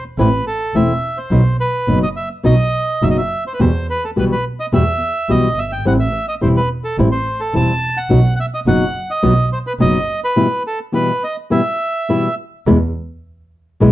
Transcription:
0.18 double bass A1, nylon-string guitar E3 A3 C4 E4, bandoneon B4
0.47 bandoneon A4
0.74 double bass E1, nylon-string guitar E3 A3 C4 E4, bandoneon E5
1.18 bandoneon C5
1.31 double bass B1, nylon-string guitar B2 F#3 B3 D#4 F#4
1.60 bandoneon B4
1.87 double bass F#1, nylon-string guitar B2 F#3 B3 D#4 F#4
2.03 bandoneon D#5
2.16 bandoneon E5
2.43 double bass B1, nylon-string guitar B2 F#3 B3 D#4 F#4, bandoneon D#5
3.02 double bass F#1, nylon-string guitar B2 F#3 B3 D#4 F#4, bandoneon E5
3.10 bandoneon D#5
3.18 bandoneon E5
3.47 bandoneon C5
3.54 bandoneon B4
3.59 double bass E2, nylon-string guitar B2 E3 G3 B3 F#4, bandoneon C5
3.90 bandoneon B4
4.04 bandoneon A4
4.16 double bass B1, nylon-string guitar B2 E3 G3 B3 F#4, bandoneon B4
4.32 bandoneon B4
4.60 bandoneon D#5
4.72 double bass E2, nylon-string guitar B2 E3 G3 B3 F#4, bandoneon E5
5.29 double bass B1, nylon-string guitar B2 E3 G3 B3 F#4, bandoneon D#5
5.57 double bass G1, bandoneon E5
5.72 bandoneon G5
5.85 double bass A1, nylon-string guitar E3 G3 C4 E4, bandoneon F#5
6.00 bandoneon E5
6.28 bandoneon D#5
6.41 double bass E1, nylon-string guitar E3 G3 C4 E4, bandoneon C5
6.57 bandoneon B4
6.84 bandoneon A4
6.98 double bass A1, nylon-string guitar E3 G3 C4 E4
7.12 bandoneon C5
7.40 bandoneon A4
7.53 double bass E1, nylon-string guitar E3 G3 C4 E4, bandoneon A5
7.97 bandoneon F#5
8.10 double bass B1, nylon-string guitar B2 F#3 B3 D#4 F#4
8.36 bandoneon F#5
8.40 bandoneon E5
8.54 bandoneon D#5
8.66 double bass F#1, nylon-string guitar B2 F#3 B3 D#4 F#4, bandoneon F#5
9.10 bandoneon D#5
9.22 double bass B1, nylon-string guitar B2 F#3 B3 D#4 F#4
9.53 bandoneon C5
9.67 bandoneon B4
9.80 double bass F#1, nylon-string guitar B2 F#3 B3 D#4 F#4, bandoneon D#5
10.24 bandoneon B4
10.36 nylon-string guitar B2 E3 G3 B3 E4
10.67 bandoneon A4
10.92 nylon-string guitar B2 E3 G3 B3 E4, bandoneon B4
11.24 bandoneon D#5
11.50 nylon-string guitar B2 E3 G3 B3 E4, bandoneon E5
12.09 nylon-string guitar B2 E3 G3 B3 E4
12.66 double bass E2, nylon-string guitar B2 E3 G#3 B3 E4
13.80 double bass B1, nylon-string guitar B2 E3 G#3 B3 E4

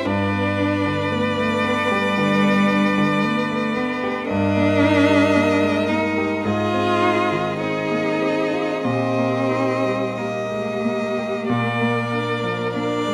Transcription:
0.05 grand piano G2, cello D4, viola B4, violin D5
0.32 grand piano B3
0.59 grand piano D4
0.86 grand piano D3
1.12 cello A3, grand piano B3
1.38 grand piano A3
1.64 cello B3, grand piano B3
1.90 cello G3, grand piano G4
2.18 grand piano D3
2.45 grand piano B3
2.71 grand piano D4
2.98 grand piano D3
3.23 cello A3, grand piano B3
3.50 grand piano A3
3.75 cello B3, grand piano B3
4.03 grand piano G4
4.27 grand piano G2, cello D4, viola A#4, violin D#5
4.56 grand piano A#3
4.82 grand piano D#4
5.09 grand piano G3
5.36 grand piano A#3
5.63 grand piano G#3
5.88 grand piano A#3, cello D#4
6.17 grand piano G4
6.44 grand piano G#2, cello F4, viola G#4, violin D#5
6.74 grand piano C4
7.02 grand piano D#4
7.32 grand piano D#3
7.59 grand piano C4, cello D#4, viola G#4, violin D#5
7.92 grand piano A#3
8.22 grand piano C4
8.53 grand piano F4
8.84 grand piano A#2, cello C4, viola G4, violin D#5
9.18 grand piano A#3
9.51 grand piano D#4
9.85 grand piano G3
10.16 cello A#3, grand piano A#3, viola G4, violin D#5
10.52 grand piano G#3
10.84 grand piano A#3
11.18 grand piano G4
11.49 grand piano A#2, viola A#4, violin D5
11.81 grand piano A#3
12.13 grand piano D4
12.44 grand piano F3
12.74 grand piano A#3, cello D4, violin D5
13.07 grand piano G#3

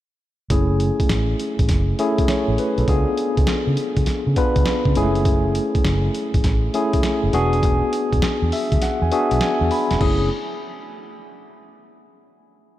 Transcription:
0.50 fingered electric bass F#1, tine electric piano A3 C#4 E4 G#4, kick, closed hi-hat
0.80 closed hi-hat
1.00 kick, closed hi-hat
1.09 fingered electric bass A1, snare, closed hi-hat
1.39 closed hi-hat
1.59 fingered electric bass A1, kick, closed hi-hat
1.69 fingered electric bass F#1, kick, snare, closed hi-hat
1.99 tine electric piano A3 C#4 E4 G#4, closed hi-hat
2.18 kick, closed hi-hat
2.28 tine electric piano C#5, muted fingered electric bass stroke, snare, closed hi-hat
2.48 fingered electric bass A1
2.58 tine electric piano B4, closed hi-hat
2.78 fingered electric bass B1, tine electric piano A4, closed hi-hat
2.88 fingered electric bass C#2, tine electric piano B3 D4 F4 G#4, kick, closed hi-hat
3.17 closed hi-hat
3.37 fingered electric bass C#2, kick, closed hi-hat
3.47 snare, closed hi-hat
3.67 fingered electric bass C#3
3.77 closed hi-hat
3.96 fingered electric bass C#2, kick, closed hi-hat
4.06 muted fingered electric bass stroke, snare, closed hi-hat
4.27 fingered electric bass C#3
4.36 tine electric piano B3 D4 F4 B4, kick, closed hi-hat
4.56 fingered electric bass C#2, kick, closed hi-hat
4.66 snare, closed hi-hat
4.85 fingered electric bass C#3, kick
4.95 fingered electric bass F#1, tine electric piano G#3 C#4 E4 G#4, closed hi-hat
5.02 tine electric piano A3
5.15 closed hi-hat
5.25 kick, closed hi-hat
5.55 closed hi-hat
5.75 kick, closed hi-hat
5.85 fingered electric bass F#1, snare, closed hi-hat
6.15 closed hi-hat
6.34 fingered electric bass A1, kick, closed hi-hat
6.44 fingered electric bass A1, kick, snare, closed hi-hat
6.74 tine electric piano A3 C#4 E4 G#4, closed hi-hat
6.93 kick, closed hi-hat
7.03 muted fingered electric bass stroke, snare, closed hi-hat
7.23 fingered electric bass F#1
7.33 fingered electric bass E1, tine electric piano B3 D4 F#4 G#4, closed hi-hat
7.53 closed hi-hat
7.63 kick, closed hi-hat
7.93 closed hi-hat
8.13 fingered electric bass E1, kick, closed hi-hat
8.22 muted fingered electric bass stroke, snare, closed hi-hat
8.42 fingered electric bass E2
8.52 tine electric piano E5, open hi-hat
8.72 fingered electric bass D2, kick, closed hi-hat
8.82 tine electric piano F#5, muted fingered electric bass stroke, snare, closed hi-hat
9.02 fingered electric bass E2, tine electric piano G#5
9.11 tine electric piano B3 D4 F#4 G#4 E5, closed hi-hat
9.31 fingered electric bass B1, closed hi-hat
9.41 tine electric piano G#5, snare, closed hi-hat
9.61 fingered electric bass E2
9.71 tine electric piano B5, open hi-hat
9.91 fingered electric bass E1, snare, closed hi-hat
10.01 fingered electric bass F#1, tine electric piano A3 C#4 E4 G#4, kick, crash

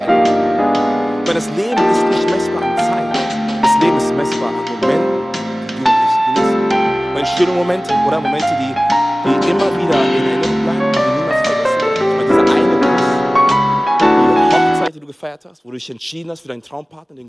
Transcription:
Already playing: upright bass G#1
0.07 grand piano F3 A#3 D#4 G4 F5
0.24 upright bass G1, hi-hat pedal, ride
0.58 grand piano G#3 B3 D4 G#4
0.75 upright bass A#1, ride
1.26 upright bass D2, hi-hat pedal, ride
1.61 muted upright bass stroke
1.72 grand piano G5
1.77 upright bass D#2, grand piano F3 A#3 D#4 G4 A5, ride
1.94 snare
2.11 snare
2.27 upright bass F2, hi-hat pedal, ride
2.62 grand piano G5
2.77 upright bass D#2, grand piano F5, ride
3.11 grand piano G5, snare, ride
3.30 upright bass D2, hi-hat pedal
3.47 snare
3.63 grand piano A#5, snare, ride
3.80 upright bass C2, grand piano F3 A#3 D#4 G4, ride
4.31 upright bass A#1, hi-hat pedal, ride
4.66 ride
4.81 upright bass F1, grand piano G3 C4 F4 C5, ride
5.34 upright bass A1, hi-hat pedal, ride
5.69 ride
5.85 upright bass A#1, grand piano A5, ride
6.19 muted upright bass stroke
6.35 upright bass D2, grand piano G3 C4 F4 A4, hi-hat pedal, ride
6.70 grand piano G5, kick, ride
6.86 upright bass C2
7.22 grand piano F5
7.36 upright bass A#1, hi-hat pedal, ride
7.88 upright bass F1, grand piano G#5, ride
8.25 grand piano G5
8.39 upright bass G#1, grand piano F5, hi-hat pedal, ride
8.74 grand piano G#5, kick
8.89 upright bass A#1, grand piano A#5, ride
9.24 grand piano D3 G3 C4 F4
9.41 upright bass F2, snare, hi-hat pedal
9.58 snare
9.75 mid tom
9.89 upright bass D#2, grand piano D3 G3 C4 F4, kick, crash
10.26 muted upright bass stroke
10.42 upright bass D2, hi-hat pedal, ride
10.80 grand piano C#5
10.93 upright bass C2, grand piano D5, ride
11.31 grand piano D#5
11.44 upright bass A#1, grand piano D5, hi-hat pedal, ride
11.65 grand piano C5
11.80 grand piano A4, ride
11.96 upright bass A1, ride
12.01 grand piano G4
12.29 grand piano C#3 G3 B3 E4
12.46 upright bass G1, hi-hat pedal, ride
12.81 grand piano C#3 F#3 B3 C#4, ride
12.97 upright bass B1, ride
13.35 grand piano C#6
13.47 upright bass C#2, grand piano B5, hi-hat pedal, ride
13.83 grand piano G#5, muted upright bass stroke
13.99 upright bass D2, grand piano E3 A3 D4 F#4 A5, ride
14.36 grand piano G#5
14.50 upright bass E2, grand piano F#5, hi-hat pedal, ride

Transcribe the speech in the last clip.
erleben. Ich meine, das Leben ist nicht messbar an Zeit. Das Leben ist messbar an Momenten, die du und ich genießen. Ich meine, schöne Momente oder Momente, die, die immer wieder in Erinnerung bleiben, die wir niemals vergessen werden. Ich meine, dieser eine Kuss, die Hochzeit, die du gefeiert hast, wo du dich entschieden hast für deinen Traumpartner, den